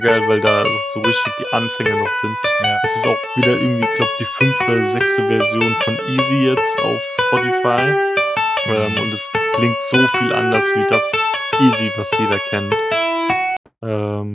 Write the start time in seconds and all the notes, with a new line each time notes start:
0.08 A4
0.47 D5
0.65 C#5
1.04 B4
1.25 D5
1.45 B4
1.86 A4
2.05 B4
2.44 D5
2.64 F#5
2.84 A4
3.04 C#5
3.24 A4
3.43 C#5
3.83 A4
4.02 C#5
4.41 B4
4.60 F#4
5.01 G4
5.40 D5
5.61 A4
5.81 C#5
5.99 A4
6.19 C#5
6.57 A4
6.78 C#5
7.19 B4
7.37 F#4
7.78 G4
8.17 D5
8.37 A4
8.57 C#5
8.76 A4
8.97 C#5
9.35 A4
9.54 C#5
9.94 B4
10.14 F#4
10.54 G4
10.93 D5
11.14 A4
11.34 C#5
11.53 A4
11.73 C#5
12.13 A4
12.32 C#5
12.72 A4
12.92 E4
13.30 F#4